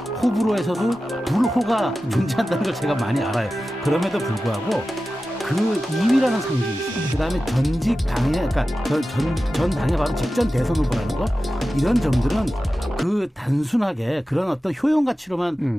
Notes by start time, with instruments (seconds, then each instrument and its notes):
Already playing: analog synth pad C3 G#3 F4, riser
0.06 wobble bass F1, clean electric guitar G#4, closed hi-hat
0.23 clean electric guitar F4, kick, closed hi-hat
0.40 closed hi-hat
0.49 closed hi-hat
0.58 clean electric guitar G#4, kick, snare, closed hi-hat
0.75 wobble bass C2, clean electric guitar F4, closed hi-hat, open hi-hat
0.92 kick, closed hi-hat
1.09 clean electric guitar C5, closed hi-hat
1.27 wobble bass F1, clean electric guitar F4, kick, snare, closed hi-hat
1.35 snare
1.44 clean electric guitar F5, closed hi-hat, open hi-hat
1.53 closed hi-hat
1.61 wobble bass C2, analog synth pad G3 E4, clean electric guitar G4, kick, closed hi-hat
1.70 snare
1.78 clean electric guitar E4, closed hi-hat
1.96 kick, snare, closed hi-hat
2.13 clean electric guitar G4, snare, closed hi-hat
2.30 wobble bass C2, clean electric guitar G4, kick, closed hi-hat
2.47 clean electric guitar E4, closed hi-hat
2.65 kick, snare, closed hi-hat
2.73 snare
2.82 wobble bass C2, clean electric guitar G4, closed hi-hat
2.99 clean electric guitar G4, kick, closed hi-hat
3.16 clean electric guitar E4, closed hi-hat
3.25 closed hi-hat
3.34 kick, snare, closed hi-hat
3.51 clean electric guitar G4, closed hi-hat, open hi-hat
3.68 wobble bass E2, clean electric guitar G4, kick, closed hi-hat
3.85 clean electric guitar E4, closed hi-hat
4.02 kick, snare, closed hi-hat
4.11 snare
4.20 wobble bass C2, clean electric guitar G4, closed hi-hat, open hi-hat
4.28 closed hi-hat
4.37 wobble bass C2, clean electric guitar G4, kick, closed hi-hat
4.46 snare
4.54 clean electric guitar E4, kick, closed hi-hat
4.71 clean electric guitar G4, kick, snare, closed hi-hat
4.89 clean electric guitar E4, kick, snare, closed hi-hat
4.97 snare, closed hi-hat
5.06 wobble bass C2, clean electric guitar G4, kick, closed hi-hat
5.23 clean electric guitar E4, kick, closed hi-hat
5.40 clean electric guitar G4, kick, snare, closed hi-hat
5.49 snare
5.58 wobble bass C2, clean electric guitar E4, kick, snare, closed hi-hat
5.75 clean electric guitar G4, kick, closed hi-hat
5.84 kick, snare, closed hi-hat
5.92 clean electric guitar G4, kick, closed hi-hat
6.01 kick, closed hi-hat
6.09 wobble bass C2, clean electric guitar G4, kick, snare, closed hi-hat
6.18 kick
6.27 wobble bass C2, clean electric guitar G4, kick, closed hi-hat, open hi-hat
6.35 kick
6.44 clean electric guitar G4, reverse cymbal
6.61 clean electric guitar G4
6.78 clean electric guitar G4
6.87 high tom
6.96 clean electric guitar G4, mid tom
7.04 mid tom
7.13 wobble bass F1, analog synth pad C3 G#3 F4, kick, closed hi-hat, impact
7.22 snare
7.30 closed hi-hat, tambourine
7.47 snare, closed hi-hat
7.56 snare
7.65 kick, snare, closed hi-hat, tambourine
7.73 tambourine
7.82 wobble bass F1, closed hi-hat
7.99 kick, closed hi-hat, tambourine
8.08 tambourine
8.16 snare, closed hi-hat
8.25 snare
8.34 wobble bass F1, closed hi-hat, tambourine
8.51 kick, closed hi-hat
8.68 closed hi-hat, tambourine
8.77 closed hi-hat
8.85 snare, closed hi-hat
8.94 snare
9.03 closed hi-hat, open hi-hat, tambourine
9.11 tambourine
9.20 wobble bass G#1, snare, closed hi-hat
9.37 kick, snare, closed hi-hat, tambourine
9.46 tambourine
9.54 snare, closed hi-hat
9.63 kick, snare
9.71 wobble bass F1, closed hi-hat, open hi-hat, tambourine
9.80 closed hi-hat
9.89 wobble bass F1, kick, closed hi-hat
9.97 snare
10.06 closed hi-hat, tambourine
10.23 snare, closed hi-hat
10.32 snare
10.41 kick, snare, closed hi-hat, tambourine
10.49 tambourine
10.58 wobble bass F1, closed hi-hat
10.75 kick, closed hi-hat, tambourine
10.84 tambourine
10.92 snare, closed hi-hat
11.01 snare
11.09 wobble bass F1, closed hi-hat, tambourine
11.27 kick, closed hi-hat
11.44 closed hi-hat, tambourine
11.53 closed hi-hat
11.61 wobble bass F1, snare, closed hi-hat
11.70 snare
11.79 closed hi-hat, open hi-hat, tambourine
11.87 tambourine
11.96 snare, closed hi-hat
12.13 wobble bass G1, kick, snare, closed hi-hat, tambourine
12.22 tambourine
12.30 snare, closed hi-hat
12.39 kick, snare
12.47 closed hi-hat, open hi-hat, tambourine
12.56 closed hi-hat
12.65 wobble bass C2, analog synth pad E3 C4 G4, kick, closed hi-hat
12.73 snare
12.82 closed hi-hat, tambourine
12.99 snare, closed hi-hat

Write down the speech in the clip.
호불호에서도 불호가 음. 존재한다는 걸 제가 많이 알아요. 그럼에도 불구하고 그 2위라는 상징성, 그 다음에 전직 당에, 그러니까 전, 전, 전 당의 바로 직전 대선 후보라는 거, 이런 점들은 그 단순하게 그런 어떤 효용 가치로만 음.